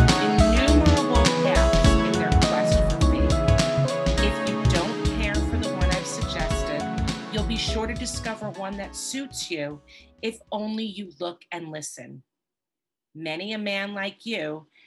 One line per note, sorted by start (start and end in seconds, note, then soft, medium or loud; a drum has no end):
0.00 1.80 C#3 medium
0.00 0.65 A3 medium
0.00 0.67 A3 medium
0.00 0.66 C#4 medium
0.00 0.66 D#4 medium
0.00 0.67 D#4 medium
0.00 0.67 G#4 medium
0.00 1.81 G#4 medium
0.00 0.42 F#5 loud
0.09 0.27 D#4 medium
0.09 0.27 G#4 medium
0.09 0.27 A4 medium
0.09 0.27 C#5 medium
0.09 snare loud
0.09 clap medium
0.09 closed hi-hat medium
0.09 tambourine medium
0.38 0.59 B1 loud
0.38 0.97 E5 loud
0.38 kick medium
0.38 open hi-hat medium
0.38 tambourine medium
0.56 0.67 D#4 medium
0.56 0.67 G#4 medium
0.56 0.68 A4 medium
0.56 0.68 C#5 medium
0.56 closed hi-hat medium
0.67 0.81 C#2 loud
0.67 1.83 E3 medium
0.67 1.82 B3 medium
0.67 1.83 B3 medium
0.67 1.82 D#4 medium
0.67 1.82 E4 medium
0.67 1.83 G#4 medium
0.67 closed hi-hat medium
0.67 tambourine medium
0.86 0.94 E2 medium
0.86 snare medium
0.97 1.29 C#5 medium
0.97 closed hi-hat medium
0.97 tambourine medium
1.15 1.23 C#2 loud
1.15 1.26 E4 medium
1.15 1.26 G#4 medium
1.15 1.26 B4 medium
1.15 1.26 C#5 medium
1.15 closed hi-hat medium
1.26 1.47 B4 loud
1.26 snare loud
1.26 clap loud
1.26 closed hi-hat medium
1.26 tambourine loud
1.45 1.58 C#5 loud
1.55 1.68 B1 medium
1.55 1.73 E4 medium
1.55 1.73 G#4 medium
1.55 1.73 B4 medium
1.55 1.73 C#5 medium
1.55 2.17 E5 loud
1.55 open hi-hat medium
1.55 tambourine medium
1.73 1.82 F1 medium
1.73 snare medium
1.73 closed hi-hat medium
1.84 1.97 F#1 loud
1.84 11.13 C#3 medium
1.84 4.15 E3 medium
1.84 3.00 F#3 medium
1.84 2.98 A3 medium
1.84 3.00 A3 medium
1.84 2.99 C#4 medium
1.84 2.12 E4 medium
1.84 2.99 E4 medium
1.84 2.12 F#4 medium
1.84 3.00 G#4 medium
1.84 2.12 A4 medium
1.84 2.12 C#5 loud
1.84 kick loud
1.84 closed hi-hat medium
1.84 tambourine medium
2.14 2.21 F#2 soft
2.14 2.45 F#5 loud
2.14 closed hi-hat medium
2.32 2.40 F#2 loud
2.32 kick loud
2.32 closed hi-hat medium
2.43 3.02 D#5 loud
2.43 snare loud
2.43 clap medium
2.43 closed hi-hat medium
2.43 tambourine medium
2.72 2.93 F#1 loud
2.72 kick loud
2.72 closed hi-hat medium
2.72 tambourine medium
2.90 closed hi-hat medium
3.00 3.14 C#2 medium
3.00 4.15 B3 medium
3.00 4.17 B3 medium
3.00 4.15 D#4 medium
3.00 4.16 E4 medium
3.00 6.47 G#4 medium
3.00 4.16 G#4 medium
3.00 3.34 C#5 loud
3.00 kick loud
3.00 closed hi-hat medium
3.00 tambourine medium
3.19 3.27 C#2 medium
3.30 3.60 E5 loud
3.30 kick medium
3.30 closed hi-hat medium
3.30 tambourine medium
3.48 3.56 G#2 loud
3.48 3.59 E4 medium
3.48 3.59 G#4 medium
3.48 3.59 B4 medium
3.48 3.59 C#5 medium
3.48 kick loud
3.48 closed hi-hat medium
3.59 3.86 E5 medium
3.59 snare loud
3.59 clap loud
3.59 closed hi-hat medium
3.59 tambourine loud
3.77 3.85 C#3 loud
3.85 4.06 E4 medium
3.85 4.06 G#4 medium
3.85 3.92 C5 medium
3.85 closed hi-hat medium
3.85 tambourine medium
3.89 4.06 B4 medium
3.89 4.06 C#5 medium
3.89 4.48 C#5 medium
4.06 4.15 A#1 medium
4.06 snare medium
4.06 closed hi-hat medium
4.17 4.30 B1 loud
4.17 5.32 A3 medium
4.17 5.33 A3 medium
4.17 5.32 C#4 medium
4.17 4.45 D#4 loud
4.17 5.33 D#4 medium
4.17 5.32 D#4 medium
4.17 4.45 G#4 medium
4.17 5.33 G#4 medium
4.17 4.45 A4 medium
4.17 4.45 C#5 loud
4.17 closed hi-hat medium
4.17 tambourine medium
4.47 4.54 B2 soft
4.47 closed hi-hat medium
4.65 4.73 B2 loud
4.65 kick loud
4.65 closed hi-hat medium
4.76 snare loud
4.76 clap medium
4.76 closed hi-hat medium
4.76 tambourine medium
5.05 5.26 B1 loud
5.05 kick loud
5.05 closed hi-hat medium
5.05 tambourine medium
5.23 closed hi-hat medium
5.34 5.47 C#2 loud
5.34 8.80 E3 medium
5.34 6.48 B3 medium
5.34 6.49 B3 medium
5.34 6.49 D#4 medium
5.34 6.49 E4 medium
5.34 6.49 G#4 medium
5.34 closed hi-hat medium
5.34 tambourine medium
5.52 5.60 E2 medium
5.63 5.96 C#5 medium
5.63 closed hi-hat medium
5.63 tambourine medium
5.81 5.89 C#2 loud
5.81 5.92 E4 medium
5.81 5.92 G#4 medium
5.81 5.92 B4 medium
5.81 5.92 C#5 medium
5.81 kick loud
5.81 closed hi-hat medium
5.92 6.14 B4 medium
5.92 snare loud
5.92 clap medium
5.92 closed hi-hat medium
5.92 tambourine loud
6.12 6.25 C#5 medium
6.21 6.35 B1 medium
6.21 6.83 E5 loud
6.21 kick medium
6.21 closed hi-hat medium
6.21 tambourine medium
6.39 6.47 F1 medium
6.39 snare medium
6.39 closed hi-hat medium
6.50 6.64 F#1 loud
6.50 7.66 F#3 medium
6.50 7.65 A3 medium
6.50 7.66 A3 medium
6.50 7.65 C#4 medium
6.50 6.78 E4 loud
6.50 7.65 E4 medium
6.50 6.78 F#4 medium
6.50 7.66 G#4 medium
6.50 6.78 A4 medium
6.50 6.78 C#5 loud
6.50 kick loud
6.50 closed hi-hat medium
6.50 tambourine medium
6.80 6.87 F#2 soft
6.80 7.68 F#5 loud
6.80 closed hi-hat medium
6.98 7.06 F#2 loud
6.98 kick loud
6.98 closed hi-hat medium
7.09 snare loud
7.09 clap medium
7.09 closed hi-hat medium
7.09 tambourine medium
7.38 7.59 A1 medium
7.38 kick loud
7.38 closed hi-hat medium
7.38 tambourine medium
7.56 closed hi-hat medium
7.67 7.80 C#2 loud
7.67 8.81 B3 medium
7.67 8.82 B3 medium
7.67 8.82 C#4 medium
7.67 8.82 E4 medium
7.67 8.82 G#4 medium
7.67 8.57 E5 loud
7.67 kick loud
7.67 closed hi-hat medium
7.67 tambourine medium
7.85 7.93 C#2 medium
7.96 kick medium
7.96 closed hi-hat medium
7.96 tambourine medium
8.14 8.22 G#2 medium
8.14 8.25 E4 medium
8.14 8.25 G#4 medium
8.14 8.25 B4 medium
8.14 8.25 C#5 medium
8.14 kick loud
8.14 closed hi-hat medium
8.25 snare loud
8.25 clap medium
8.25 closed hi-hat medium
8.25 tambourine loud
8.43 8.51 C#3 loud
8.54 8.72 E4 medium
8.54 8.72 G#4 medium
8.54 8.72 B4 medium
8.54 8.72 C#5 medium
8.54 9.15 A5 loud
8.54 closed hi-hat medium
8.54 tambourine medium
8.72 8.80 A#1 medium
8.72 snare medium
8.72 closed hi-hat medium
8.83 8.96 B1 medium
8.83 9.97 A3 medium
8.83 9.99 A3 medium
8.83 9.98 C#4 medium
8.83 9.11 D#4 medium
8.83 9.99 D#4 medium
8.83 9.98 D#4 medium
8.83 9.11 G#4 medium
8.83 9.99 G#4 medium
8.83 9.11 A4 medium
8.83 9.11 C#5 loud
8.83 closed hi-hat medium
9.12 9.20 B2 medium
9.12 9.74 F#5 loud
9.12 closed hi-hat medium
9.31 9.39 B2 loud
9.31 kick loud
9.31 closed hi-hat medium
9.41 snare loud
9.41 clap medium
9.41 closed hi-hat medium
9.71 9.92 B1 medium
9.71 10.55 C#5 loud
9.71 kick medium
9.71 open hi-hat medium
9.89 closed hi-hat medium
10.00 10.13 C#2 loud
10.00 11.16 E3 medium
10.00 11.14 B3 medium
10.00 11.16 B3 medium
10.00 11.14 D#4 medium
10.00 11.15 E4 medium
10.00 11.15 G#4 medium
10.00 closed hi-hat medium
10.18 10.26 E2 medium
10.18 snare medium
10.29 10.42 C#2 loud
10.29 closed hi-hat medium
10.47 10.55 B1 loud
10.47 10.58 E4 medium
10.47 10.58 G#4 medium
10.47 10.58 B4 medium
10.47 10.58 C#5 medium
10.47 kick loud
10.47 closed hi-hat medium
10.54 10.63 D#5 medium
10.58 10.71 G#1 loud
10.58 10.75 C#5 medium
10.58 snare medium
10.58 closed hi-hat medium
10.74 10.84 B4 medium
10.82 10.88 C#5 medium
10.87 11.00 B1 medium
10.87 snare medium
10.87 open hi-hat medium
11.05 11.14 C2 medium
11.05 snare loud
11.05 closed hi-hat medium